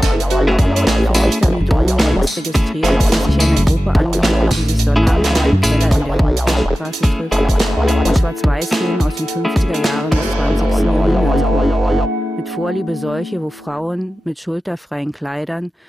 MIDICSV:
0, 0, Header, 1, 7, 480
1, 0, Start_track
1, 0, Key_signature, 3, "minor"
1, 0, Tempo, 560748
1, 1224, Time_signature, 4, 2, 24, 8
1, 12284, End_track
2, 0, Start_track
2, 0, Title_t, "Ambient pad"
2, 0, Program_c, 0, 92
2, 5066, Note_on_c, 0, 64, 76
2, 5386, Note_on_c, 0, 69, 68
2, 5849, Note_on_c, 0, 78, 76
2, 8656, Note_off_c, 0, 64, 0
2, 8661, Note_off_c, 0, 78, 0
2, 8664, Note_off_c, 0, 69, 0
2, 8666, Note_on_c, 0, 64, 69
2, 8757, Note_on_c, 0, 57, 66
2, 9068, Note_on_c, 0, 78, 74
2, 11435, Note_off_c, 0, 64, 0
2, 11474, Note_off_c, 0, 78, 0
2, 11477, Note_off_c, 0, 57, 0
2, 12284, End_track
3, 0, Start_track
3, 0, Title_t, "Digital synth lead"
3, 0, Program_c, 1, 84
3, 24, Note_on_c, 1, 69, 79
3, 118, Note_off_c, 1, 69, 0
3, 268, Note_on_c, 1, 66, 92
3, 360, Note_off_c, 1, 66, 0
3, 410, Note_on_c, 1, 66, 80
3, 470, Note_off_c, 1, 66, 0
3, 12284, End_track
4, 0, Start_track
4, 0, Title_t, "Clean electric guitar"
4, 0, Program_c, 2, 27
4, 405, Note_on_c, 2, 64, 84
4, 408, Note_on_c, 2, 68, 95
4, 412, Note_on_c, 2, 61, 78
4, 416, Note_on_c, 2, 57, 82
4, 488, Note_off_c, 2, 57, 0
4, 488, Note_off_c, 2, 61, 0
4, 488, Note_off_c, 2, 68, 0
4, 489, Note_off_c, 2, 64, 0
4, 500, Note_on_c, 2, 64, 72
4, 502, Note_on_c, 2, 68, 88
4, 505, Note_on_c, 2, 61, 66
4, 509, Note_on_c, 2, 57, 68
4, 627, Note_off_c, 2, 57, 0
4, 627, Note_off_c, 2, 68, 0
4, 628, Note_off_c, 2, 61, 0
4, 628, Note_off_c, 2, 64, 0
4, 644, Note_on_c, 2, 64, 88
4, 649, Note_on_c, 2, 68, 91
4, 655, Note_on_c, 2, 61, 79
4, 659, Note_on_c, 2, 57, 73
4, 729, Note_off_c, 2, 57, 0
4, 729, Note_off_c, 2, 61, 0
4, 729, Note_off_c, 2, 64, 0
4, 729, Note_off_c, 2, 68, 0
4, 739, Note_on_c, 2, 57, 82
4, 743, Note_on_c, 2, 61, 72
4, 747, Note_on_c, 2, 68, 86
4, 751, Note_on_c, 2, 64, 70
4, 881, Note_off_c, 2, 57, 0
4, 881, Note_off_c, 2, 61, 0
4, 881, Note_off_c, 2, 64, 0
4, 881, Note_off_c, 2, 68, 0
4, 981, Note_on_c, 2, 64, 91
4, 985, Note_on_c, 2, 68, 106
4, 988, Note_on_c, 2, 61, 89
4, 990, Note_on_c, 2, 57, 86
4, 1177, Note_off_c, 2, 57, 0
4, 1178, Note_off_c, 2, 61, 0
4, 1178, Note_off_c, 2, 64, 0
4, 1178, Note_off_c, 2, 68, 0
4, 1700, Note_on_c, 2, 57, 89
4, 1703, Note_on_c, 2, 61, 72
4, 1707, Note_on_c, 2, 68, 93
4, 1712, Note_on_c, 2, 64, 72
4, 1840, Note_off_c, 2, 68, 0
4, 1841, Note_off_c, 2, 57, 0
4, 1841, Note_off_c, 2, 61, 0
4, 1841, Note_off_c, 2, 64, 0
4, 2177, Note_on_c, 2, 57, 98
4, 2180, Note_on_c, 2, 61, 92
4, 2185, Note_on_c, 2, 68, 95
4, 2187, Note_on_c, 2, 64, 85
4, 2320, Note_off_c, 2, 57, 0
4, 2320, Note_off_c, 2, 61, 0
4, 2320, Note_off_c, 2, 64, 0
4, 2320, Note_off_c, 2, 68, 0
4, 2421, Note_on_c, 2, 64, 81
4, 2424, Note_on_c, 2, 68, 101
4, 2425, Note_on_c, 2, 61, 74
4, 2428, Note_on_c, 2, 57, 84
4, 2881, Note_off_c, 2, 57, 0
4, 2881, Note_off_c, 2, 61, 0
4, 2881, Note_off_c, 2, 64, 0
4, 2881, Note_off_c, 2, 68, 0
4, 2901, Note_on_c, 2, 64, 79
4, 2904, Note_on_c, 2, 68, 93
4, 2908, Note_on_c, 2, 61, 73
4, 2911, Note_on_c, 2, 57, 83
4, 3097, Note_off_c, 2, 57, 0
4, 3097, Note_off_c, 2, 61, 0
4, 3097, Note_off_c, 2, 68, 0
4, 3098, Note_off_c, 2, 64, 0
4, 3619, Note_on_c, 2, 57, 80
4, 3623, Note_on_c, 2, 61, 80
4, 3627, Note_on_c, 2, 68, 82
4, 3628, Note_on_c, 2, 64, 65
4, 3816, Note_off_c, 2, 57, 0
4, 3816, Note_off_c, 2, 61, 0
4, 3816, Note_off_c, 2, 64, 0
4, 3817, Note_off_c, 2, 68, 0
4, 4244, Note_on_c, 2, 64, 85
4, 4249, Note_on_c, 2, 68, 94
4, 4253, Note_on_c, 2, 61, 71
4, 4255, Note_on_c, 2, 57, 82
4, 4328, Note_off_c, 2, 64, 0
4, 4329, Note_off_c, 2, 57, 0
4, 4329, Note_off_c, 2, 61, 0
4, 4329, Note_off_c, 2, 68, 0
4, 4487, Note_on_c, 2, 64, 89
4, 4488, Note_on_c, 2, 68, 96
4, 4495, Note_on_c, 2, 61, 79
4, 4498, Note_on_c, 2, 57, 81
4, 4569, Note_off_c, 2, 57, 0
4, 4569, Note_off_c, 2, 61, 0
4, 4569, Note_off_c, 2, 68, 0
4, 4570, Note_off_c, 2, 64, 0
4, 4576, Note_on_c, 2, 57, 77
4, 4580, Note_on_c, 2, 61, 67
4, 4586, Note_on_c, 2, 68, 80
4, 4590, Note_on_c, 2, 64, 64
4, 4719, Note_off_c, 2, 61, 0
4, 4719, Note_off_c, 2, 68, 0
4, 4720, Note_off_c, 2, 57, 0
4, 4720, Note_off_c, 2, 64, 0
4, 4818, Note_on_c, 2, 64, 98
4, 4822, Note_on_c, 2, 68, 107
4, 4826, Note_on_c, 2, 61, 79
4, 4830, Note_on_c, 2, 57, 82
4, 5016, Note_off_c, 2, 57, 0
4, 5016, Note_off_c, 2, 61, 0
4, 5016, Note_off_c, 2, 64, 0
4, 5016, Note_off_c, 2, 68, 0
4, 5538, Note_on_c, 2, 57, 78
4, 5542, Note_on_c, 2, 61, 71
4, 5546, Note_on_c, 2, 68, 81
4, 5551, Note_on_c, 2, 64, 64
4, 5680, Note_off_c, 2, 57, 0
4, 5680, Note_off_c, 2, 61, 0
4, 5680, Note_off_c, 2, 68, 0
4, 5681, Note_off_c, 2, 64, 0
4, 6018, Note_on_c, 2, 57, 88
4, 6023, Note_on_c, 2, 61, 77
4, 6027, Note_on_c, 2, 68, 96
4, 6032, Note_on_c, 2, 64, 74
4, 6161, Note_off_c, 2, 57, 0
4, 6161, Note_off_c, 2, 61, 0
4, 6161, Note_off_c, 2, 64, 0
4, 6161, Note_off_c, 2, 68, 0
4, 6260, Note_on_c, 2, 64, 79
4, 6264, Note_on_c, 2, 68, 92
4, 6265, Note_on_c, 2, 61, 65
4, 6269, Note_on_c, 2, 57, 66
4, 6721, Note_off_c, 2, 57, 0
4, 6721, Note_off_c, 2, 61, 0
4, 6721, Note_off_c, 2, 64, 0
4, 6721, Note_off_c, 2, 68, 0
4, 6738, Note_on_c, 2, 64, 75
4, 6742, Note_on_c, 2, 68, 78
4, 6746, Note_on_c, 2, 61, 65
4, 6753, Note_on_c, 2, 57, 75
4, 6936, Note_off_c, 2, 61, 0
4, 6936, Note_off_c, 2, 68, 0
4, 6937, Note_off_c, 2, 57, 0
4, 6937, Note_off_c, 2, 64, 0
4, 7456, Note_on_c, 2, 57, 71
4, 7463, Note_on_c, 2, 61, 64
4, 7467, Note_on_c, 2, 68, 75
4, 7473, Note_on_c, 2, 64, 54
4, 7656, Note_off_c, 2, 57, 0
4, 7656, Note_off_c, 2, 61, 0
4, 7656, Note_off_c, 2, 64, 0
4, 7656, Note_off_c, 2, 68, 0
4, 8087, Note_on_c, 2, 64, 68
4, 8090, Note_on_c, 2, 68, 83
4, 8095, Note_on_c, 2, 61, 65
4, 8098, Note_on_c, 2, 57, 67
4, 8170, Note_off_c, 2, 57, 0
4, 8170, Note_off_c, 2, 61, 0
4, 8170, Note_off_c, 2, 64, 0
4, 8170, Note_off_c, 2, 68, 0
4, 8180, Note_on_c, 2, 64, 58
4, 8186, Note_on_c, 2, 68, 73
4, 8189, Note_on_c, 2, 61, 59
4, 8195, Note_on_c, 2, 57, 61
4, 8309, Note_off_c, 2, 57, 0
4, 8309, Note_off_c, 2, 61, 0
4, 8309, Note_off_c, 2, 64, 0
4, 8309, Note_off_c, 2, 68, 0
4, 8327, Note_on_c, 2, 64, 70
4, 8332, Note_on_c, 2, 68, 80
4, 8336, Note_on_c, 2, 61, 69
4, 8337, Note_on_c, 2, 57, 69
4, 8410, Note_off_c, 2, 57, 0
4, 8410, Note_off_c, 2, 61, 0
4, 8410, Note_off_c, 2, 64, 0
4, 8410, Note_off_c, 2, 68, 0
4, 8417, Note_on_c, 2, 57, 67
4, 8424, Note_on_c, 2, 61, 63
4, 8428, Note_on_c, 2, 68, 70
4, 8434, Note_on_c, 2, 64, 52
4, 8560, Note_off_c, 2, 57, 0
4, 8561, Note_off_c, 2, 61, 0
4, 8561, Note_off_c, 2, 64, 0
4, 8561, Note_off_c, 2, 68, 0
4, 8658, Note_on_c, 2, 64, 73
4, 8664, Note_on_c, 2, 68, 77
4, 8666, Note_on_c, 2, 61, 63
4, 8671, Note_on_c, 2, 57, 67
4, 11431, Note_off_c, 2, 64, 0
4, 11432, Note_off_c, 2, 61, 0
4, 11432, Note_off_c, 2, 68, 0
4, 11433, Note_off_c, 2, 57, 0
4, 12284, End_track
5, 0, Start_track
5, 0, Title_t, "Fingered electric bass"
5, 0, Program_c, 3, 33
5, 1371, Note_on_c, 3, 30, 95
5, 1449, Note_off_c, 3, 30, 0
5, 2811, Note_on_c, 3, 37, 104
5, 3027, Note_off_c, 3, 37, 0
5, 3052, Note_on_c, 3, 30, 101
5, 3370, Note_off_c, 3, 30, 0
5, 3861, Note_on_c, 3, 33, 99
5, 4327, Note_off_c, 3, 33, 0
5, 4727, Note_on_c, 3, 42, 99
5, 4807, Note_off_c, 3, 42, 0
5, 4824, Note_on_c, 3, 33, 95
5, 5049, Note_off_c, 3, 33, 0
5, 12284, End_track
6, 0, Start_track
6, 0, Title_t, "Wobble bass"
6, 0, Program_c, 4, 39
6, 21, Note_on_c, 4, 30, 100
6, 487, Note_off_c, 4, 30, 0
6, 501, Note_on_c, 4, 42, 99
6, 728, Note_off_c, 4, 42, 0
6, 742, Note_on_c, 4, 33, 102
6, 1106, Note_off_c, 4, 33, 0
6, 1223, Note_on_c, 4, 30, 97
6, 1346, Note_off_c, 4, 30, 0
6, 1461, Note_on_c, 4, 35, 97
6, 1826, Note_off_c, 4, 35, 0
6, 1851, Note_on_c, 4, 28, 105
6, 1929, Note_off_c, 4, 28, 0
6, 2423, Note_on_c, 4, 30, 100
6, 2787, Note_off_c, 4, 30, 0
6, 3380, Note_on_c, 4, 30, 101
6, 3607, Note_off_c, 4, 30, 0
6, 3621, Note_on_c, 4, 33, 97
6, 3847, Note_off_c, 4, 33, 0
6, 4339, Note_on_c, 4, 37, 103
6, 4704, Note_off_c, 4, 37, 0
6, 5060, Note_on_c, 4, 30, 93
6, 5185, Note_off_c, 4, 30, 0
6, 5210, Note_on_c, 4, 30, 93
6, 5289, Note_off_c, 4, 30, 0
6, 5301, Note_on_c, 4, 35, 93
6, 5665, Note_off_c, 4, 35, 0
6, 5689, Note_on_c, 4, 28, 94
6, 5768, Note_off_c, 4, 28, 0
6, 6262, Note_on_c, 4, 30, 96
6, 6626, Note_off_c, 4, 30, 0
6, 6648, Note_on_c, 4, 37, 91
6, 6866, Note_off_c, 4, 37, 0
6, 6889, Note_on_c, 4, 30, 97
6, 6968, Note_off_c, 4, 30, 0
6, 8661, Note_on_c, 4, 30, 90
6, 10308, Note_off_c, 4, 30, 0
6, 12284, End_track
7, 0, Start_track
7, 0, Title_t, "Drums"
7, 20, Note_on_c, 9, 54, 63
7, 21, Note_on_c, 9, 36, 59
7, 21, Note_on_c, 9, 42, 50
7, 25, Note_on_c, 9, 40, 50
7, 106, Note_off_c, 9, 42, 0
7, 106, Note_off_c, 9, 54, 0
7, 107, Note_off_c, 9, 36, 0
7, 111, Note_off_c, 9, 40, 0
7, 172, Note_on_c, 9, 42, 65
7, 258, Note_off_c, 9, 42, 0
7, 260, Note_on_c, 9, 42, 73
7, 346, Note_off_c, 9, 42, 0
7, 502, Note_on_c, 9, 36, 104
7, 503, Note_on_c, 9, 42, 54
7, 587, Note_off_c, 9, 36, 0
7, 589, Note_off_c, 9, 42, 0
7, 652, Note_on_c, 9, 42, 66
7, 738, Note_off_c, 9, 42, 0
7, 744, Note_on_c, 9, 38, 117
7, 746, Note_on_c, 9, 42, 72
7, 829, Note_off_c, 9, 38, 0
7, 832, Note_off_c, 9, 42, 0
7, 979, Note_on_c, 9, 54, 72
7, 980, Note_on_c, 9, 42, 71
7, 1065, Note_off_c, 9, 54, 0
7, 1066, Note_off_c, 9, 42, 0
7, 1129, Note_on_c, 9, 42, 69
7, 1214, Note_off_c, 9, 42, 0
7, 1221, Note_on_c, 9, 42, 79
7, 1222, Note_on_c, 9, 36, 121
7, 1307, Note_off_c, 9, 36, 0
7, 1307, Note_off_c, 9, 42, 0
7, 1462, Note_on_c, 9, 36, 104
7, 1547, Note_off_c, 9, 36, 0
7, 1608, Note_on_c, 9, 42, 64
7, 1694, Note_off_c, 9, 42, 0
7, 1705, Note_on_c, 9, 42, 73
7, 1709, Note_on_c, 9, 38, 124
7, 1791, Note_off_c, 9, 42, 0
7, 1795, Note_off_c, 9, 38, 0
7, 1943, Note_on_c, 9, 54, 67
7, 1949, Note_on_c, 9, 42, 51
7, 2029, Note_off_c, 9, 54, 0
7, 2035, Note_off_c, 9, 42, 0
7, 2094, Note_on_c, 9, 42, 65
7, 2180, Note_off_c, 9, 42, 0
7, 2183, Note_on_c, 9, 36, 104
7, 2186, Note_on_c, 9, 42, 84
7, 2268, Note_off_c, 9, 36, 0
7, 2272, Note_off_c, 9, 42, 0
7, 2427, Note_on_c, 9, 40, 42
7, 2433, Note_on_c, 9, 42, 56
7, 2513, Note_off_c, 9, 40, 0
7, 2519, Note_off_c, 9, 42, 0
7, 2569, Note_on_c, 9, 36, 61
7, 2572, Note_on_c, 9, 42, 66
7, 2594, Note_off_c, 9, 42, 0
7, 2594, Note_on_c, 9, 42, 54
7, 2621, Note_off_c, 9, 42, 0
7, 2621, Note_on_c, 9, 42, 43
7, 2645, Note_off_c, 9, 42, 0
7, 2645, Note_on_c, 9, 42, 36
7, 2655, Note_off_c, 9, 36, 0
7, 2668, Note_off_c, 9, 42, 0
7, 2668, Note_on_c, 9, 42, 30
7, 2672, Note_off_c, 9, 42, 0
7, 2672, Note_on_c, 9, 38, 118
7, 2672, Note_on_c, 9, 42, 83
7, 2757, Note_off_c, 9, 42, 0
7, 2758, Note_off_c, 9, 38, 0
7, 2779, Note_on_c, 9, 42, 17
7, 2864, Note_off_c, 9, 42, 0
7, 2911, Note_on_c, 9, 42, 71
7, 2913, Note_on_c, 9, 54, 72
7, 2996, Note_off_c, 9, 42, 0
7, 2998, Note_off_c, 9, 54, 0
7, 3052, Note_on_c, 9, 42, 80
7, 3137, Note_off_c, 9, 42, 0
7, 3141, Note_on_c, 9, 36, 117
7, 3148, Note_on_c, 9, 42, 81
7, 3227, Note_off_c, 9, 36, 0
7, 3233, Note_off_c, 9, 42, 0
7, 3381, Note_on_c, 9, 36, 108
7, 3466, Note_off_c, 9, 36, 0
7, 3534, Note_on_c, 9, 42, 65
7, 3620, Note_off_c, 9, 42, 0
7, 3623, Note_on_c, 9, 38, 103
7, 3630, Note_on_c, 9, 42, 77
7, 3709, Note_off_c, 9, 38, 0
7, 3716, Note_off_c, 9, 42, 0
7, 3858, Note_on_c, 9, 42, 53
7, 3860, Note_on_c, 9, 36, 60
7, 3864, Note_on_c, 9, 40, 51
7, 3864, Note_on_c, 9, 54, 67
7, 3944, Note_off_c, 9, 42, 0
7, 3945, Note_off_c, 9, 36, 0
7, 3950, Note_off_c, 9, 40, 0
7, 3950, Note_off_c, 9, 54, 0
7, 4010, Note_on_c, 9, 42, 67
7, 4095, Note_off_c, 9, 42, 0
7, 4101, Note_on_c, 9, 42, 84
7, 4187, Note_off_c, 9, 42, 0
7, 4339, Note_on_c, 9, 36, 105
7, 4341, Note_on_c, 9, 42, 50
7, 4425, Note_off_c, 9, 36, 0
7, 4427, Note_off_c, 9, 42, 0
7, 4485, Note_on_c, 9, 42, 66
7, 4490, Note_on_c, 9, 38, 37
7, 4571, Note_off_c, 9, 42, 0
7, 4576, Note_off_c, 9, 38, 0
7, 4581, Note_on_c, 9, 42, 85
7, 4584, Note_on_c, 9, 38, 114
7, 4666, Note_off_c, 9, 42, 0
7, 4670, Note_off_c, 9, 38, 0
7, 4823, Note_on_c, 9, 54, 69
7, 4827, Note_on_c, 9, 42, 65
7, 4908, Note_off_c, 9, 54, 0
7, 4913, Note_off_c, 9, 42, 0
7, 4969, Note_on_c, 9, 42, 78
7, 5055, Note_off_c, 9, 42, 0
7, 5061, Note_on_c, 9, 36, 119
7, 5069, Note_on_c, 9, 42, 75
7, 5146, Note_off_c, 9, 36, 0
7, 5155, Note_off_c, 9, 42, 0
7, 5301, Note_on_c, 9, 36, 107
7, 5386, Note_off_c, 9, 36, 0
7, 5450, Note_on_c, 9, 42, 62
7, 5536, Note_off_c, 9, 42, 0
7, 5541, Note_on_c, 9, 38, 116
7, 5547, Note_on_c, 9, 42, 69
7, 5627, Note_off_c, 9, 38, 0
7, 5633, Note_off_c, 9, 42, 0
7, 5785, Note_on_c, 9, 42, 22
7, 5863, Note_off_c, 9, 42, 0
7, 5863, Note_on_c, 9, 42, 29
7, 5934, Note_off_c, 9, 42, 0
7, 5934, Note_on_c, 9, 42, 67
7, 5947, Note_off_c, 9, 42, 0
7, 5947, Note_on_c, 9, 42, 39
7, 6021, Note_on_c, 9, 36, 104
7, 6026, Note_off_c, 9, 42, 0
7, 6026, Note_on_c, 9, 42, 76
7, 6107, Note_off_c, 9, 36, 0
7, 6111, Note_off_c, 9, 42, 0
7, 6268, Note_on_c, 9, 42, 52
7, 6353, Note_off_c, 9, 42, 0
7, 6409, Note_on_c, 9, 36, 57
7, 6415, Note_on_c, 9, 42, 63
7, 6494, Note_off_c, 9, 36, 0
7, 6500, Note_off_c, 9, 42, 0
7, 6501, Note_on_c, 9, 42, 73
7, 6507, Note_on_c, 9, 38, 110
7, 6587, Note_off_c, 9, 42, 0
7, 6592, Note_off_c, 9, 38, 0
7, 6748, Note_on_c, 9, 42, 59
7, 6834, Note_off_c, 9, 42, 0
7, 6893, Note_on_c, 9, 42, 65
7, 6979, Note_off_c, 9, 42, 0
7, 6983, Note_on_c, 9, 36, 115
7, 6983, Note_on_c, 9, 42, 71
7, 7068, Note_off_c, 9, 42, 0
7, 7069, Note_off_c, 9, 36, 0
7, 7223, Note_on_c, 9, 36, 103
7, 7309, Note_off_c, 9, 36, 0
7, 7375, Note_on_c, 9, 42, 70
7, 7460, Note_off_c, 9, 42, 0
7, 7467, Note_on_c, 9, 42, 69
7, 7469, Note_on_c, 9, 38, 117
7, 7552, Note_off_c, 9, 42, 0
7, 7555, Note_off_c, 9, 38, 0
7, 7704, Note_on_c, 9, 36, 56
7, 7709, Note_on_c, 9, 42, 50
7, 7789, Note_off_c, 9, 36, 0
7, 7795, Note_off_c, 9, 42, 0
7, 7850, Note_on_c, 9, 42, 68
7, 7935, Note_off_c, 9, 42, 0
7, 7945, Note_on_c, 9, 42, 70
7, 8031, Note_off_c, 9, 42, 0
7, 8183, Note_on_c, 9, 36, 104
7, 8191, Note_on_c, 9, 42, 49
7, 8269, Note_off_c, 9, 36, 0
7, 8276, Note_off_c, 9, 42, 0
7, 8340, Note_on_c, 9, 42, 60
7, 8422, Note_off_c, 9, 42, 0
7, 8422, Note_on_c, 9, 42, 63
7, 8425, Note_on_c, 9, 38, 103
7, 8508, Note_off_c, 9, 42, 0
7, 8511, Note_off_c, 9, 38, 0
7, 8662, Note_on_c, 9, 36, 104
7, 8663, Note_on_c, 9, 49, 84
7, 8747, Note_off_c, 9, 36, 0
7, 8749, Note_off_c, 9, 49, 0
7, 12284, End_track
0, 0, End_of_file